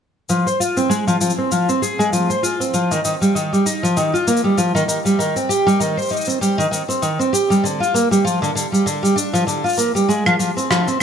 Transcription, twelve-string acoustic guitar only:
0.29 F3
0.46 C5
0.60 F4
0.77 C4
0.89 G#3
1.07 F3
1.21 F3
1.38 C4
1.52 F3
1.69 C4
1.82 G#4
1.99 G#3
2.13 F3
2.30 C5
2.43 F4
2.60 C4
2.74 F3
2.91 D#3
3.05 D#3
3.21 G3
3.35 D#3
3.52 G3
3.66 D#4
3.83 F3
3.97 D#3
4.14 F4
4.27 A#3
4.44 G3
4.58 F3
4.75 D#3
4.88 D#3
5.05 G3
5.19 D#3
5.36 C4
5.49 G4
5.66 G3
5.80 D#3
5.97 C5
6.11 D#4
6.27 C4
6.41 G3
6.58 D#3
6.71 D#3
6.88 C4
7.02 D#3
7.19 C4
7.33 G4
7.50 G3
7.64 D3
7.80 F4
7.94 A#3
8.11 G3
8.25 F3
8.42 D3
8.55 D3
8.72 G3
8.86 D3
9.03 G3
9.16 D4
9.33 F3
9.47 D3
9.64 F4
9.77 A#3
9.95 G3
10.08 G#3
10.26 F3
10.39 F3
10.57 C4
10.70 F3
10.87 C4

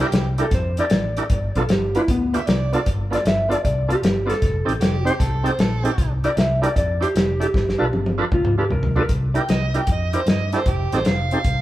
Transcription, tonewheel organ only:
0.01 E4 G4 A#4
0.38 D4 E4 G4 A#4
0.78 D4 E4 G4 A#4
1.17 D4 E4 G4 A#4
1.56 B3 D4 F4 A4
1.95 B3 D4 F4 B4
2.33 B3 D4 F4 G4
2.72 B3 D4 F4 A4
3.11 B3 D4 F4 A4
3.49 B3 D4 F4 A4
3.88 B3 D4 F4 A4
4.26 B3 D4 F4 A4
4.65 C4 D#4 G4 A4
5.05 C4 D#4 G4 C5
5.43 C4 D#4 G4 A4
5.83 C4 D#4 G4 A4
6.24 D4 E4 G4 A#4
6.62 D4 E4 G4 A#4
7.00 D4 E4 G4 C5
7.40 D4 E4 G4 A4
7.78 D4 F4 A4 B4
8.18 D4 F4 A4 B4
8.58 D4 F4 A4 B4
8.96 D4 F4 A4 B4
9.34 D4 E4 G4 A#4
9.74 D4 E4 G4 A#4
10.13 D4 E4 G4 A#4
10.53 D4 E4 G4 A4
10.93 C4 D#4 G4 A4
11.32 C4 D#4 G4 A4

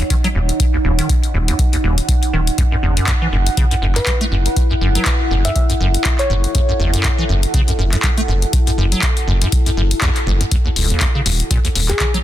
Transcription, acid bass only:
0.10 D#3
0.24 F#3
0.35 D#2
0.74 D#2
0.85 D#2
0.99 D#3
1.34 D#2
1.48 D#2
1.73 D#2
1.84 D#2
2.33 D#3
2.58 F#2
2.72 F#2
2.83 E2
2.97 F#2
3.22 E3
3.33 F#2
3.57 C#3
3.71 F#2
3.82 F#2
3.96 F#2
4.07 F#3
4.21 A3
4.32 F#2
4.71 F#2
4.81 F#2
4.95 F#3
5.31 F#2
5.45 F#2
5.70 F#2
5.80 F#2
6.30 G#2
6.55 F#2
6.69 F#2
6.80 E2
6.94 F#2
7.04 F#2
7.18 E3
7.29 F#2
7.54 C#3
7.68 F#2
7.79 F#2
7.93 F#2
8.04 F#3
8.18 A3
8.28 F#2
8.67 F#2
8.78 F#2
8.92 F#3
9.28 F#2
9.42 F#2
9.66 F#2
9.77 F#2
10.02 E2
10.27 F#1
10.41 F#2
10.51 D#2
10.65 D#2
10.76 C#2
10.90 D#2
11.15 C#3
11.26 D#2
11.51 A#2
11.65 D#2
11.75 D#2
11.89 D#2
12.00 D#3
12.14 F#3

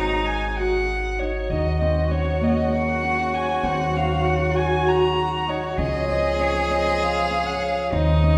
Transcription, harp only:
Already playing: C4 D#4
0.00 F#4
0.60 F#4
1.21 D#4
1.51 D#4
1.81 C4
2.11 C#4
2.41 A#3
3.03 C#4
3.63 C4
3.94 C#4
4.26 F#4
4.86 F#4
5.47 D#4
5.78 C#4
6.08 C4
6.39 C#4
6.70 C4
7.30 C#4
7.92 C4
8.23 C#4

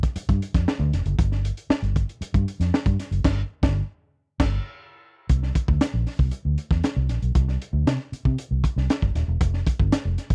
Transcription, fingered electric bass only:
0.16 muted fingered electric bass stroke
0.29 G2
0.55 F2
0.80 D2
0.92 F1
1.06 F#1
1.18 G1
1.70 muted fingered electric bass stroke
1.82 G1
2.21 muted fingered electric bass stroke
2.34 G2
2.60 F2
2.86 G2
3.11 F#1
3.24 G1
3.63 G1
4.40 G1
5.30 C2
5.68 D2
5.94 A#1
6.19 C2
6.45 D2
6.71 E2
6.96 C2
7.09 A#1
7.22 B1
7.35 C2
7.73 D2
7.86 C3
8.12 muted fingered electric bass stroke
8.25 C3
8.51 C2
8.76 C2
9.02 G1
9.15 D#1
9.28 E1
9.41 F1
9.80 G1
10.05 F1
10.30 G1

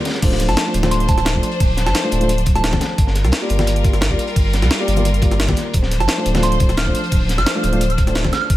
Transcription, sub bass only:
0.22 D1
0.49 G1
0.74 D1
1.60 D1
1.86 G1
2.12 D1
2.98 G1
3.24 C2
3.50 G1
4.36 G1
4.62 C2
4.88 G1
5.74 D1
6.00 G1
6.26 D1
7.12 D1
7.38 G1
7.64 D1
8.50 G1

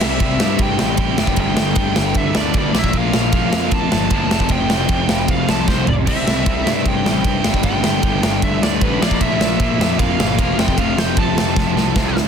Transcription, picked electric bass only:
0.02 C2
0.20 C2
0.40 G2
0.59 G2
0.80 A1
0.98 A1
1.18 G1
1.37 G1
1.58 G1
1.76 G1
1.96 G1
2.15 G1
2.36 D2
2.54 D2
2.74 A#1
2.94 A#1
3.14 A#1
3.33 A#1
3.53 F2
3.71 F2
3.92 G1
4.11 G1
4.31 F1
4.50 F1
4.70 F1
4.89 F1
5.10 F1
5.28 F1
5.49 C2
5.68 C2
5.88 F1
6.07 C2
6.28 C2
6.46 C2
6.66 G2
6.86 G2
7.06 A1
7.25 G2
7.45 G1
7.63 G1
7.85 G1
8.03 G1
8.24 G1
8.42 G1
8.63 D2
8.82 A1
9.01 A#1
9.21 A#1
9.40 A#1
9.60 A#1
9.79 F2
9.99 F2
10.18 G1
10.39 E1
10.58 F1
10.78 F1
10.97 F1
11.17 F1
11.37 F1
11.56 F1
11.76 C2
11.96 C2
12.16 D2

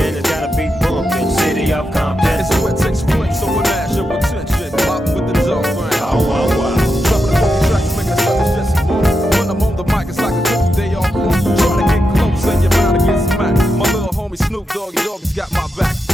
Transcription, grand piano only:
0.38 F5
0.58 E5
0.88 C4 E4 F4 A4
0.98 E5
1.02 F5
1.20 A#3 D4 F4 G4
1.34 G5
1.98 E5
2.19 G#5
2.31 E5
2.49 A3 C4 D4 G4
2.83 C5
3.26 F5
3.46 A3 C4 D4 G4 A5
3.59 F5
3.89 A3 C4 D4 G4
4.10 D5
4.73 A3 C#4 D#4 B4 C#5
4.87 D#5
5.18 A#3 D4 F4 A#4
5.37 C4 C5
5.51 D4 A4 A#4 D5
6.12 A3 C4 D4 F4 A#4
6.16 A#3 F4
6.35 C4 C5
6.44 A#3 C#4 F4 G4 A#4 C#5
6.77 A#3 C#4 F4 G4
7.11 D#4 G4 A#4 D#5
7.30 F4 F5
7.42 G4 C#5 D#5 G5
8.07 F4 F5
8.26 G4 C5 D#5 G5
8.39 G#4 C5 D#5 G#5
8.89 A3 C4 D#4 G4
9.03 F5
9.23 D5
10.17 A3 C4 D4 F4
10.31 A5
10.51 F5
11.14 A3 C4 D4 F4
11.45 G#3 C4 D#4 F4
11.60 C6
11.81 G#5
12.43 G#3 C4 D4 F4
12.74 G3 A#3 D4 F4 F5
13.08 D#5
13.39 G3 A#3 D4 F4

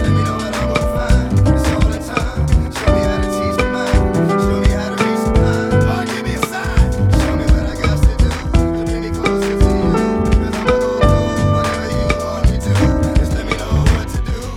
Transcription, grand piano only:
Already playing: A3 B3 D4 E4 D5
1.45 C4 D4 D#4
2.87 G3 D4 F#4 D5
3.58 B3 B4
3.94 G3 D4 F#4
4.29 G3 G4
5.00 A3 A4
5.34 A3 B3 E4
5.71 B3 B4
7.12 C4 D4 D#4
8.53 E3 E4
9.24 G3 G4
9.61 G3 D4 F#4
9.94 A3 A4
10.65 B3 B4
11.01 A3 B3 D4 E4 D5
12.79 C4 D4 D#4

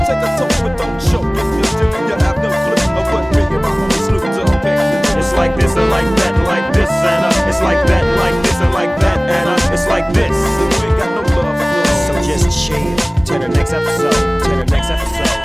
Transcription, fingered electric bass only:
0.10 D2
0.59 F2
1.23 D2
1.72 A1
2.36 D2
2.85 A1
3.50 D2
3.99 G2
4.63 D2
5.12 G2
5.77 D2
6.25 G2
6.90 D2
7.37 G2
8.02 D2
8.51 F2
9.15 D2
9.64 F2
10.29 D2
10.78 A1
11.42 D2
11.91 A1
12.56 D2
13.04 A1
13.70 A#1
14.19 F2

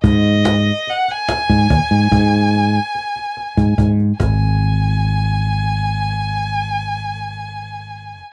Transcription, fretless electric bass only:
0.04 G#2
1.49 G#2
1.70 D#2
1.91 G#2
2.11 G#2
3.57 G#2
3.78 G#2
4.20 G#1

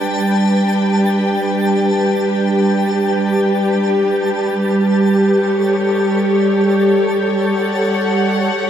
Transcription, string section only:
Already playing: G3 D4 G4 B4 G5
5.40 C#5
5.53 A4
7.59 F#5

